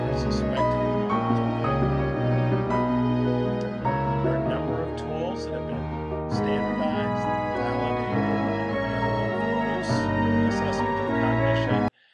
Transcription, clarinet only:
6.33 6.59 D#4 medium
6.57 6.68 E4 soft
6.66 6.78 D#4 soft
6.76 6.87 C#4 soft
6.86 6.95 D#4 medium
6.94 7.56 G#4 medium
7.55 8.13 F#4 medium
8.15 8.75 E4 medium
8.73 9.11 C#4 medium
9.09 9.23 D#4 soft
9.21 9.34 E4 medium
9.32 9.42 F#4 medium
9.40 9.48 G#4 soft
9.46 9.55 A#4 medium
9.53 9.60 B4 medium
9.59 9.67 A#4 medium
9.66 9.76 G#4 medium
9.75 9.83 F#4 soft
9.82 9.90 E4 soft
9.91 10.51 D#4 medium
10.50 11.09 G4 medium
11.08 11.68 E4 medium
11.67 11.88 D#4 medium

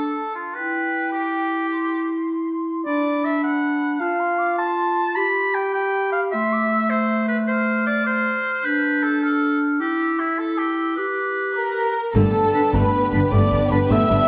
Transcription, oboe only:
0.00 0.34 A4 medium
0.35 0.56 F4 medium
0.55 1.11 B4 medium
1.12 2.07 G4 medium
2.86 3.26 D5 medium
3.24 3.43 E5 medium
3.43 4.01 F#5 medium
4.00 4.57 F5 medium
4.58 5.17 A5 medium
5.15 5.56 B5 loud
5.54 5.73 G5 medium
5.74 6.11 G5 medium
6.12 6.21 F5 medium
6.31 6.91 E5 medium
6.90 7.27 C5 medium
7.28 7.37 B4 medium
7.47 7.85 C5 medium
7.86 8.05 D5 medium
8.06 8.66 C5 medium
8.64 9.05 B4 medium
9.03 9.22 A4 medium
9.23 9.60 A4 medium
9.80 10.21 G4 medium
10.19 10.40 E4 medium
10.39 10.59 A4 medium
10.58 10.95 G4 medium
10.96 11.93 B4 medium
12.54 12.61 B5 soft
13.12 13.19 B5 medium
13.71 13.78 B5 medium

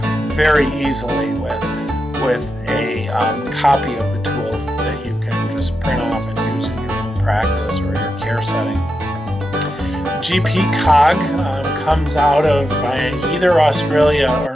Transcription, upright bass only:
0.00 0.13 A1 medium
0.30 0.66 E1 medium
0.82 1.19 A1 medium
1.35 1.72 E1 medium
1.88 2.24 D2 medium
2.41 2.77 A1 medium
2.94 3.30 G1 medium
3.47 3.83 D2 medium
3.99 4.35 G1 medium
4.52 4.88 D2 loud
5.05 5.41 A1 medium
5.58 5.94 E1 loud
6.10 6.46 A1 medium
6.63 6.99 E1 loud
7.16 7.34 G1 medium
7.42 7.65 D2 medium
7.68 7.91 C#2 medium
7.95 8.17 B1 medium
8.20 8.57 A1 medium
8.74 9.10 E2 loud
9.26 9.63 G1 medium
9.79 10.15 D2 medium
10.32 10.68 A1 medium
10.84 11.21 E2 loud
11.37 11.74 G1 medium
11.90 12.26 D2 loud
12.44 12.80 G1 medium
12.97 13.19 C#2 medium
13.22 13.45 B1 medium
13.48 13.85 A1 medium
14.01 14.37 E1 loud

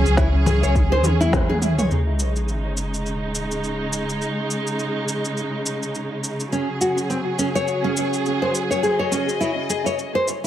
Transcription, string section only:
0.00 1.86 F#3 medium
0.00 1.86 C#4 medium
0.00 1.86 G#4 loud
1.90 10.46 C#3 medium
1.90 6.48 G#3 medium
1.90 6.48 D#4 medium
6.52 10.46 F#3 medium
6.52 10.46 G#4 medium
8.83 10.46 D#5 medium

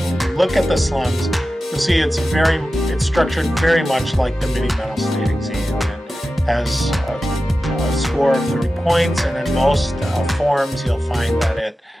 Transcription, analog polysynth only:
0.06 0.15 F3 medium
0.06 0.15 G#3 medium
0.06 0.15 C4 medium
0.06 0.15 D#4 medium
0.06 0.16 G4 medium
0.48 0.87 F3 medium
0.48 0.88 G#3 medium
0.48 0.88 C4 medium
0.48 0.88 D#4 medium
0.48 0.88 G4 loud
0.90 0.99 F3 medium
0.90 0.99 G#3 medium
0.90 1.00 C4 medium
0.90 1.00 D#4 medium
0.90 1.00 G4 medium
1.19 1.32 F3 medium
1.19 1.32 G#3 medium
1.19 1.33 C4 medium
1.19 1.33 D#4 medium
1.19 1.33 G4 medium
2.31 2.44 F3 medium
2.31 2.45 A#3 medium
2.31 2.45 C4 medium
2.31 2.45 D#4 medium
2.31 2.45 A#4 loud
2.72 2.87 F3 medium
2.72 2.87 A#3 medium
2.72 2.87 C4 medium
2.72 2.87 D#4 medium
2.72 2.87 G4 loud
3.15 3.23 F3 loud
3.15 3.24 A#3 medium
3.15 3.24 C4 medium
3.15 3.24 D#4 medium
3.15 3.24 G4 loud
3.42 3.83 F3 medium
3.42 3.83 A#3 medium
3.42 3.84 C4 medium
3.42 3.84 D#4 medium
3.42 3.84 G4 medium
4.55 4.64 G#3 medium
4.55 4.64 A#3 medium
4.55 4.64 C4 medium
4.55 4.64 D#4 medium
4.55 4.64 G4 loud
4.97 5.36 G#3 medium
4.97 5.36 A#3 medium
4.97 5.36 C4 medium
4.97 5.36 D#4 medium
4.97 5.36 G4 loud
5.39 5.48 G#3 medium
5.39 5.48 A#3 medium
5.39 5.48 C4 medium
5.39 5.48 D#4 medium
5.39 5.48 G4 medium
5.67 5.81 G#3 medium
5.67 5.81 A#3 medium
5.67 5.81 C4 medium
5.67 5.81 D#4 medium
5.67 5.81 G4 medium
6.79 6.93 D#3 medium
6.79 6.93 A#3 medium
6.79 6.93 C4 medium
6.79 6.93 D4 medium
6.79 6.93 A#4 medium
7.21 7.35 D#3 medium
7.21 7.35 A#3 medium
7.21 7.36 C4 medium
7.21 7.36 D4 medium
7.21 7.36 G4 loud
7.63 7.72 D#3 medium
7.63 7.72 A#3 medium
7.63 7.72 C4 medium
7.63 7.73 D4 medium
7.63 7.73 G4 loud
7.78 8.17 D#3 medium
7.78 8.17 A#3 medium
7.78 8.17 C4 medium
7.78 8.17 D4 medium
7.78 8.17 G4 medium
8.19 8.44 D#3 loud
8.19 8.45 A#3 medium
8.19 8.45 C4 medium
8.19 8.45 D4 medium
8.19 8.45 G4 loud
8.48 8.60 D#3 medium
8.48 8.60 A#3 medium
8.48 8.60 C4 medium
8.48 8.61 D4 medium
8.48 8.61 F4 medium
9.04 9.12 F3 medium
9.04 9.13 G#3 medium
9.04 9.13 C4 medium
9.04 9.13 D#4 medium
9.04 9.13 G4 loud
9.46 9.85 F3 loud
9.46 9.85 G#3 medium
9.46 9.85 C4 medium
9.46 9.85 D#4 medium
9.46 9.85 G4 loud
9.88 9.97 F3 medium
9.88 9.97 G#3 medium
9.88 9.97 C4 medium
9.88 9.97 D#4 medium
9.88 9.97 G4 medium
10.16 10.30 F3 medium
10.16 10.30 G#3 medium
10.16 10.30 C4 medium
10.16 10.30 D#4 medium
10.16 10.30 G4 medium
11.28 11.42 F3 medium
11.28 11.42 A#3 medium
11.28 11.42 C4 medium
11.28 11.42 D#4 medium
11.28 11.42 A#4 medium

